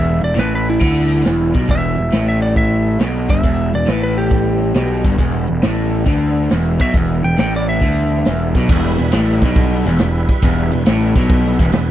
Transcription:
Already playing: E1 E2 G3 B3 E4 E5
0.22 E1 E2 D5
0.36 A1 A2 B4, snare, open hi-hat
0.55 B4
0.70 E4
0.80 D2 D3, kick, open hi-hat
1.24 E1 E2, snare, open hi-hat
1.42 snare
1.54 B1 B2, kick
1.68 E1 E2 E3 G3 B3 E5, kick, open hi-hat
1.98 E1 E2
2.12 A1 A2, snare, open hi-hat
2.29 E5
2.42 D5
2.56 E5, kick, open hi-hat
3.00 B1 B2, snare, open hi-hat
3.30 G1 G2 E5, kick
3.43 E1 E2, kick, open hi-hat
3.74 E1 E2 D5
3.87 A1 A2 B4, snare, open hi-hat
4.03 B4
4.18 G4
4.31 kick, open hi-hat
4.74 B1 B2, snare, open hi-hat
5.04 G1 G2, kick
5.18 E1 E2 E3 G3 B3, kick, open hi-hat
5.48 E1 E2
5.62 A1 A2, snare, open hi-hat
6.06 D2 D3, kick, open hi-hat
6.50 E1 E2, snare, open hi-hat
6.80 B1 B2 E5, kick
6.94 E1 E2, kick, open hi-hat
7.24 E1 E2 G5
7.38 A1 A2 G5, snare, open hi-hat
7.56 D5
7.69 E5
7.81 D2 D3, kick, open hi-hat
8.25 E1 E2, snare, open hi-hat
8.55 B1 B2, kick
8.69 E1 E2 G3 E4 B4, kick, crash
8.98 E1 E2, crash
9.12 A1 A2, snare, crash
9.42 B1 B2, kick, crash
9.56 kick, crash
9.85 E1 E2, crash
9.99 E1 E2, snare, crash
10.29 kick, crash
10.42 E1 E2, kick, crash
10.72 E1 E2, crash
10.86 A1 A2, snare, crash
11.15 B1 B2, kick, crash
11.29 kick, crash
11.46 snare
11.59 E1 E2, kick, crash
11.72 E1 E2, snare, crash

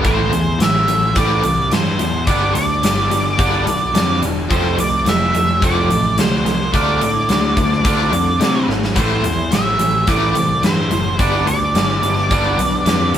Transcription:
0.04 A1 A2 E3 A3 C4 C5, kick, closed hi-hat
0.31 E2 A2 E3, closed hi-hat
0.59 A1 A2 E3 E5, snare, closed hi-hat
0.88 A1 A2 E3, closed hi-hat
1.15 A1 A2 E3 A3 C4 D5, kick, closed hi-hat
1.43 C2 A2 E3, closed hi-hat
1.72 G2 A2 E3 C5, snare, closed hi-hat
1.99 E2 A2 E3, closed hi-hat
2.27 G1 G2 D3 G3 B3 D4 D5, kick, closed hi-hat
2.55 D2 G2 D3 G3 D4 D5, closed hi-hat
2.82 G1 G2 D3 G3 D4, snare, closed hi-hat
3.10 G1 G2 D3 G3 D4, closed hi-hat
3.38 G1 G2 D3 G3 B3 D4, kick, closed hi-hat
3.66 B1 G2 D3 G3 D4, closed hi-hat
3.94 F2 G2 D3 G3 D4, snare, closed hi-hat
4.22 E1 G2 D3 G3 D4, closed hi-hat
4.49 F1 F2 C3 F3 A3 C4 C5, kick, closed hi-hat
4.77 C2 F2 C3 F3 A3 D5, closed hi-hat
5.05 F1 F2 C3 F3 A3 E5, snare, closed hi-hat
5.33 F1 F2 C3 F3 A3, closed hi-hat
5.61 F1 F2 C3 F3 A3 C4 D5, kick, closed hi-hat
5.90 A1 F2 C3 F3 A3, closed hi-hat
6.18 D2 F2 C3 F3 A3 C5, snare, closed hi-hat
6.45 C2 F2 C3 F3 A3, closed hi-hat
6.73 D2 D3 A3 D4 F4 D5, kick, closed hi-hat
7.01 A2 D3 A3 D4 D5, closed hi-hat
7.29 D2 D3 A3 D4, snare, closed hi-hat
7.57 D2 D3 A3 D4, kick, closed hi-hat
7.72 snare
7.84 D2 D3 A3 D4 F4, kick, closed hi-hat
8.12 F2 D3 A3 D4, closed hi-hat
8.40 C3 D3 A3 D4, snare, closed hi-hat
8.68 G#1 D3 A3 D4, snare
8.83 snare
8.95 A1 A2 E3 A3 C4 E4 C5, kick, closed hi-hat
9.23 E2 A2 E3, closed hi-hat
9.51 A1 A2 E3 E5, snare, closed hi-hat
9.79 A1 A2 E3, closed hi-hat
10.07 A1 A2 E3 A3 D5, kick, closed hi-hat
10.35 C2 A2 E3, closed hi-hat
10.63 G2 A2 E3 C5, snare, closed hi-hat
10.91 F#1 A2 E3, closed hi-hat
11.19 G1 G2 D3 G3 B3 D4 B4 D5, kick, closed hi-hat
11.47 D2 G2 D3 G3 D4 D5, closed hi-hat
11.75 G1 G2 D3 G3 D4, snare, closed hi-hat
12.02 G1 G2 D3 G3 D4, closed hi-hat
12.18 snare
12.30 G1 G2 D3 G3 B3 D4, kick, closed hi-hat
12.58 B1 G2 D3 G3 D4, closed hi-hat
12.86 F2 G2 D3 G3 D4, snare, closed hi-hat
13.14 G2 D3 G3, closed hi-hat

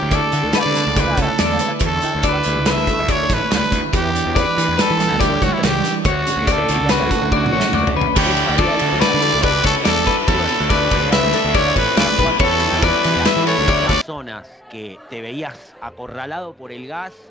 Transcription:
Already playing: D3 E4 G4 C#5
0.02 D2
0.11 E4 A4 D5, kick, snare, closed hi-hat
0.32 D3 E4, closed hi-hat
0.44 D2
0.53 A4 B4, snare, closed hi-hat
0.60 D5
0.66 D3
0.74 A3 A4, snare, closed hi-hat
0.87 C#2
0.96 E4 B4 D5, kick, closed hi-hat
1.17 C#2 A3 C#5, kick, closed hi-hat
1.22 A4
1.38 E2 D3 D5, snare, closed hi-hat
1.45 A4
1.59 E4 B4, closed hi-hat
1.79 E2 D3 C#5, kick, closed hi-hat
1.86 A4
2.02 E4, closed hi-hat
2.15 D2
2.22 A4 D5, kick, closed hi-hat
2.28 B4
2.44 D2 E4, closed hi-hat
2.56 C#2
2.66 A4 B4, snare, closed hi-hat
2.71 E5
2.77 D2
2.87 A3 A4, kick, closed hi-hat
2.99 D2
3.08 E4 C#5 D5, kick, closed hi-hat
3.29 A1 A3 B4 C#5, kick, snare, closed hi-hat
3.51 D2 D3 B4 D5, snare, closed hi-hat
3.72 D2 E4 B4, kick, closed hi-hat
3.92 E2 E3 G4 C#5, kick, closed hi-hat
4.15 D4, closed hi-hat
4.26 E2
4.34 E4 B4 D5, kick, snare, closed hi-hat
4.46 G4
4.57 E3 D4, closed hi-hat
4.68 E2
4.77 G4 B4, snare, closed hi-hat
4.81 A4
4.90 E3
4.98 G3 A4, snare, closed hi-hat
5.11 D2
5.20 D4 G4 D5, kick, closed hi-hat
5.41 D2 G3 F#4 C#5, kick, closed hi-hat
5.53 E4
5.61 C#2 E3 G4 D5, snare, closed hi-hat
5.84 D4 B4, snare, closed hi-hat
6.05 D2 D3 F#4 C#5, kick, closed hi-hat
6.27 C#4, closed hi-hat
6.37 D2
6.47 F#4 D5, kick, closed hi-hat
6.52 A4
6.68 D2 C#4, closed hi-hat
6.80 C#2
6.89 C#4 F#4 B4, snare, closed hi-hat
7.01 D2
7.11 A3 A4, kick, closed hi-hat
7.22 D2
7.32 C#4 F#4 D5, kick
7.46 high tom
7.53 A1 A3 C#5
7.60 snare
7.73 D2 D5, mid tom
7.87 floor tom
7.95 D2 C#4 B4
8.01 floor tom
8.16 D2 D3 A3 D4 E4 G4 C#5, kick, crash
8.37 ride
8.49 D2
8.58 A4 D5, kick, snare, ride
8.79 D3, ride
8.93 D2
9.01 B4 D5, snare, ride
9.14 D3
9.22 D3 A3 D4 E4 A4, ride
9.34 C#2
9.43 D3 A3 D4 B4 D5, kick, ride
9.47 E4
9.64 C#2 A4 C#5, kick, snare, ride
9.84 E2 A4 D5, snare, ride
10.07 B4, kick, ride
10.27 E2 D3 A3 D4 E4 A4 C#5, kick, ride
10.49 ride
10.60 D2
10.69 B4 D5, kick, snare, ride
10.91 D2, kick, ride
11.02 C#2
11.12 B4 E5, snare, ride
11.23 D2
11.33 D3 A3 D4 E4 A4, ride
11.45 D2
11.54 D3 A3 D4 E4 C#5 D5, kick, snare, ride
11.76 A1 B4 C#5, kick, ride
11.97 D2 B4 D5, snare, ride
12.19 B1 B4, kick, ride
12.39 E2 E3 G3 B3 E4 A4 C#5, kick, ride
12.60 ride
12.72 E2
12.82 B4 D5, kick, snare, ride
13.04 E3, snare, ride
13.16 E2
13.25 B4 E5, snare, ride
13.37 E3
13.45 E3 G3 B3 E4 A4 C#5, ride
13.59 D2
13.67 E3 G3 B3 E4 D5, kick, ride
13.88 D2 C#5 D5, kick, snare, ride

